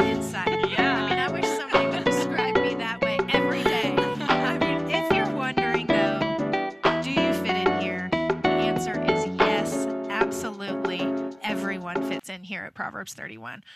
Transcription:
0.00 fingered electric bass A1, grand piano C#3 F#3 A3 C#4, clean electric guitar A4, kick, cross-stick, mid tom, shaker
0.14 shaker
0.32 shaker
0.46 fingered electric bass F#1, clean electric guitar A4, kick, shaker
0.63 cross-stick, shaker
0.78 fingered electric bass F#1, grand piano C#3 F#3 A3 C#4, clean electric guitar F#4, kick, shaker
0.96 shaker
1.10 clean electric guitar F#4, kick, shaker
1.27 fingered electric bass A1, grand piano C#3 F#3 A3 C#4, shaker
1.42 clean electric guitar A4, shaker
1.59 shaker
1.74 fingered electric bass A1, grand piano C#3 F#3 A3 C#4, clean electric guitar C#5, cross-stick, clap, open hi-hat, shaker
1.91 shaker
2.06 fingered electric bass B1, grand piano D3 F#3 B3 C#4, clean electric guitar B4, kick, shaker
2.24 shaker
2.38 clean electric guitar A4, shaker
2.55 grand piano D3 F#3 B3 C#4, clean electric guitar B4, cross-stick, mid tom, shaker
2.70 shaker
2.87 shaker
3.02 fingered electric bass B1, clean electric guitar C#5, kick, shaker
3.19 cross-stick, shaker
3.33 fingered electric bass B1, grand piano D3 F#3 B3 C#4, clean electric guitar B4, kick, shaker
3.51 shaker
3.65 clean electric guitar A4, kick, cross-stick, shaker
3.83 fingered electric bass C#2, grand piano D3 F#3 B3 C#4, shaker
3.97 clean electric guitar B4, kick, cross-stick, shaker
4.15 fingered electric bass D2, shaker
4.29 fingered electric bass E2, grand piano E3 G3 B3 D4, clean electric guitar G4, cross-stick, clap, open hi-hat, shaker
4.47 shaker
4.61 grand piano E3 G3 B3 D4, clean electric guitar E4, kick, shaker
4.79 shaker
4.93 clean electric guitar E4, shaker
5.10 fingered electric bass D2, grand piano E3 G3 B3 D4, clean electric guitar G4, kick, cross-stick, mid tom, shaker
5.25 shaker
5.43 shaker
5.57 fingered electric bass E2, clean electric guitar G4, kick, shaker
5.74 cross-stick, shaker
5.88 fingered electric bass D2, grand piano E3 G3 B3 D4, clean electric guitar E4, kick, shaker
6.06 shaker
6.21 clean electric guitar E4, kick, shaker
6.38 fingered electric bass D2, grand piano E3 G3 B3 D4, shaker
6.53 clean electric guitar G4, shaker
6.70 shaker
6.85 fingered electric bass E2, clean electric guitar E4, cross-stick, clap, open hi-hat, shaker
7.02 shaker
7.16 fingered electric bass F#2, grand piano E3 F#3 A3 D4, clean electric guitar E4, kick, shaker
7.34 shaker
7.49 clean electric guitar F#4, shaker
7.66 grand piano E3 F#3 A3 D4, clean electric guitar F#4, cross-stick, mid tom, shaker
7.80 shaker
7.98 shaker
8.12 fingered electric bass E2, clean electric guitar E4, kick, open hi-hat, shaker
8.30 cross-stick, shaker
8.44 fingered electric bass E2, grand piano E3 F#3 A3 D4, clean electric guitar F#4, kick, shaker
8.62 shaker
8.76 kick, shaker
8.93 fingered electric bass E2, grand piano E3 F#3 A3 D4, shaker
9.08 clean electric guitar A4, kick, cross-stick, mid tom, shaker
9.26 fingered electric bass F#2, shaker
9.40 grand piano E3 F#3 A3 D4, clean electric guitar A4, cross-stick, clap, shaker
9.58 fingered electric bass E2, shaker
9.71 grand piano C#3 F#3 A3 C#4, shaker
9.89 shaker
10.04 shaker
10.21 grand piano C#3 F#3 A3 C#4, cross-stick, shaker
10.36 shaker
10.53 shaker
10.67 grand piano C#3 F#3 A3 C#4, shaker
10.85 cross-stick, shaker
10.99 grand piano C#3 F#3 A3 C#4, shaker
11.17 shaker
11.31 shaker
11.49 grand piano C#3 F#3 A3 C#4, shaker
11.64 shaker
11.81 shaker
11.95 grand piano C#3 F#3 A3 C#4, cross-stick, shaker
12.13 shaker

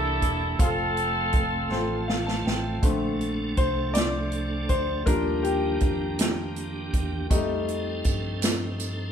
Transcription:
Already playing: fingered electric bass C2, upright piano C3 A#3 E4 A4 D5, tonewheel organ E3 A#3 D4 A4, horn section D4 E4 A4
0.22 fingered electric bass E1, kick, closed hi-hat
0.59 fingered electric bass F1, tonewheel organ F3 A3 C4 G4, upright piano C4 F4 A4 F5, horn section C4 F4 A4, kick, closed hi-hat
0.66 tonewheel organ A4
0.97 closed hi-hat
1.33 kick, closed hi-hat
1.71 fingered electric bass A1, upright piano C4 F4 A4 C5, snare
2.08 upright piano F5, snare
2.26 upright piano A5, snare
2.45 fingered electric bass A1, upright piano G5, snare
2.82 fingered electric bass A#1, upright piano D3 A3 C4, tonewheel organ F3 A3 D4 A4, kick, closed hi-hat
3.21 closed hi-hat
3.57 fingered electric bass C2, upright piano C5, kick, closed hi-hat
3.94 upright piano D5, snare, closed hi-hat
4.32 closed hi-hat
4.69 fingered electric bass D2, upright piano C5, kick, closed hi-hat
5.05 fingered electric bass D#2, tonewheel organ D#3 A#3 D4 F4, upright piano F3 G3 D4 A#4, kick, closed hi-hat
5.14 tonewheel organ G4
5.43 upright piano G4, closed hi-hat
5.80 fingered electric bass F2, kick, closed hi-hat
6.19 snare, closed hi-hat
6.56 closed hi-hat
6.93 fingered electric bass E2, kick, closed hi-hat
7.30 fingered electric bass F2, tonewheel organ F3 C4 D#4 G4, upright piano G3 A3 D#4, kick, closed hi-hat, tambourine
7.37 tonewheel organ A4
7.68 closed hi-hat
8.04 fingered electric bass G2, kick, closed hi-hat, tambourine
8.42 snare, closed hi-hat, tambourine
8.79 closed hi-hat, tambourine

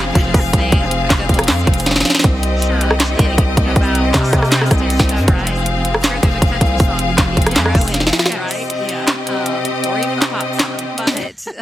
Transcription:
Already playing: 808-style bass F1, string section F3 C4 G#4 F5
0.15 808-style bass F1, kick, closed hi-hat
0.34 808-style bass F1, kick, closed hi-hat
0.53 808-style bass C2, kick, closed hi-hat
0.72 808-style bass F1, kick, closed hi-hat
0.91 closed hi-hat
1.10 808-style bass F1, kick, snare, clap, closed hi-hat
1.29 808-style bass F1, kick, closed hi-hat
1.34 closed hi-hat
1.39 cross-stick, closed hi-hat
1.44 closed hi-hat
1.48 808-style bass F2, snare, clap, closed hi-hat
1.67 808-style bass F1, kick, closed hi-hat
1.74 closed hi-hat
1.80 closed hi-hat
1.86 snare, closed hi-hat
1.91 snare
1.96 snare
2.00 snare
2.05 snare, open hi-hat
2.10 snare
2.15 snare
2.19 snare
2.24 808-style bass C2, string section C3 G4 D#5, kick, closed hi-hat
2.43 closed hi-hat
2.62 closed hi-hat
2.81 closed hi-hat
2.91 cross-stick
3.00 snare, clap, closed hi-hat
3.19 808-style bass C2, kick, closed hi-hat
3.38 808-style bass C2, kick, closed hi-hat
3.57 808-style bass C2, kick, closed hi-hat
3.76 808-style bass C2, kick, closed hi-hat
3.95 closed hi-hat
4.14 808-style bass C3, kick, snare, clap, closed hi-hat
4.33 808-style bass C3, kick, cross-stick, closed hi-hat
4.42 cross-stick
4.52 snare, clap, closed hi-hat
4.61 cross-stick
4.71 808-style bass C2, kick, cross-stick, closed hi-hat
4.90 closed hi-hat
4.99 808-style bass C2, kick, snare
5.09 closed hi-hat
5.18 808-style bass G2
5.28 808-style bass F1, string section F3 G#4 F5, kick, closed hi-hat
5.47 closed hi-hat
5.66 closed hi-hat
5.85 closed hi-hat
5.94 cross-stick
6.04 snare, clap, closed hi-hat
6.23 808-style bass F1, kick, closed hi-hat
6.42 808-style bass F1, kick, closed hi-hat
6.61 808-style bass C2, kick, closed hi-hat
6.80 808-style bass F1, kick, closed hi-hat
6.99 closed hi-hat
7.18 808-style bass F1, kick, snare, clap, closed hi-hat
7.37 808-style bass F1, kick, closed hi-hat
7.42 closed hi-hat
7.46 cross-stick, closed hi-hat
7.51 closed hi-hat
7.56 808-style bass F2, snare, clap, closed hi-hat
7.66 cross-stick
7.75 808-style bass F1, kick, closed hi-hat
7.81 closed hi-hat
7.88 closed hi-hat
7.94 snare, closed hi-hat
8.00 snare
8.07 snare
8.13 snare, open hi-hat
8.19 snare
8.26 snare
8.32 string section C3 C4 G4 D#5, closed hi-hat
8.51 closed hi-hat
8.70 closed hi-hat
8.89 closed hi-hat
9.07 snare, clap, closed hi-hat
9.27 closed hi-hat
9.46 closed hi-hat
9.65 closed hi-hat
9.84 closed hi-hat
10.03 closed hi-hat
10.22 snare, clap, closed hi-hat
10.41 closed hi-hat
10.59 snare, clap, closed hi-hat
10.79 closed hi-hat
10.98 closed hi-hat
11.07 snare
11.17 closed hi-hat

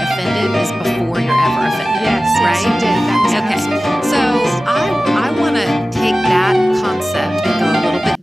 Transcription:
Already playing: upright bass C2, steel-string acoustic guitar C3 G3 A#3 D#4 G4, violin G5
0.11 violin F5
0.24 upright bass G#1, steel-string acoustic guitar C3 G3 A#3 D#4 G4, violin F5
0.42 steel-string acoustic guitar A#3 D#4 G4
0.53 upright bass A1, steel-string acoustic guitar C3 G3 A#3 D#4 G4, violin D#5
0.83 upright bass A#1, steel-string acoustic guitar C3 G3 A#3 D#4 G4
1.14 upright bass C2, steel-string acoustic guitar C3 G3 A#3 D#4 G4
1.29 violin C6
1.44 upright bass D#2, steel-string acoustic guitar C3 G3 A#3 D#4 G4, violin A5
1.60 steel-string acoustic guitar A#3 D#4 G4, violin G#5
1.73 upright bass F2, steel-string acoustic guitar C3 G3 A#3 D#4 G4, violin G5
1.85 violin A5
1.91 muted upright bass stroke
1.95 violin G5
2.04 upright bass D#2, steel-string acoustic guitar C3 G3 A#3 D#4 G4, violin F5
2.20 violin A5
2.33 upright bass G2, steel-string acoustic guitar D3 F3 A#3 D4 G4, violin A#5
2.52 violin D5
2.62 upright bass F2, steel-string acoustic guitar D3 F3 A#3 D4 G4, violin F5
2.82 steel-string acoustic guitar A#3 D4 G4, violin A5
2.93 upright bass A#2, steel-string acoustic guitar D3 F3 A#3 D4 G4, violin A#5
3.11 violin C6
3.22 upright bass A2, steel-string acoustic guitar D3 F3 A#3 D4 G4, violin A#5
3.36 violin A5
3.46 violin G5
3.52 upright bass G2, steel-string acoustic guitar D3 F3 A#3 D4 G4, violin F5
3.72 violin D#5
3.82 upright bass F2, steel-string acoustic guitar D3 F3 A#3 D4 G4, violin D5
4.02 steel-string acoustic guitar A#3 D4 G4, violin C5
4.14 upright bass D2, steel-string acoustic guitar D3 F3 A#3 D4 G4, violin A#4
4.32 violin B4
4.44 upright bass C2, steel-string acoustic guitar D3 F3 A#3 D4 G4, violin C5
4.63 violin D5, muted upright bass stroke
4.75 upright bass A#1, steel-string acoustic guitar D#3 G3 A#3 D4 G4, violin D#5
4.91 violin D5
5.04 upright bass A1, steel-string acoustic guitar D#3 G3 A#3 D4 G4, violin C5
5.21 steel-string acoustic guitar D4 G4, violin A#4
5.25 steel-string acoustic guitar A#3
5.34 upright bass G1, steel-string acoustic guitar D#3 G3 A#3 D4 G4
5.65 upright bass A#1, steel-string acoustic guitar D#3 G3 A#3 D4 G4
5.95 upright bass D2, steel-string acoustic guitar D3 A3 C4 F#4 A4
6.12 violin G5
6.24 upright bass C2, steel-string acoustic guitar D3 A3 C4 F#4 A4, violin A5
6.41 steel-string acoustic guitar C4 F#4 A4, violin G5
6.53 upright bass D2, steel-string acoustic guitar D3 A3 C4 F#4 A4, violin F#5
6.73 violin A4
6.83 upright bass F#2, steel-string acoustic guitar D3 A3 C4 F#4 A4, violin C5
7.00 violin D#5
7.13 upright bass G2, steel-string acoustic guitar D3 F3 A#3 D4 G4, violin D5
7.32 violin D#5
7.43 upright bass A2, steel-string acoustic guitar D3 F3 A#3 D4 G4, violin F5
7.61 steel-string acoustic guitar A#3 D4 G4, violin G5
7.74 upright bass F2, steel-string acoustic guitar D3 F3 A#3 D4 G4, violin F5
7.83 violin D#5
7.94 violin F5
8.03 upright bass D#2, steel-string acoustic guitar D3 F3 A#3 D4 G4, violin G5

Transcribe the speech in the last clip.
offended is before you're ever offended. Yes, right. Yes, you did. That was okay. absolutely. In the so I I want to take that concept and go a little bit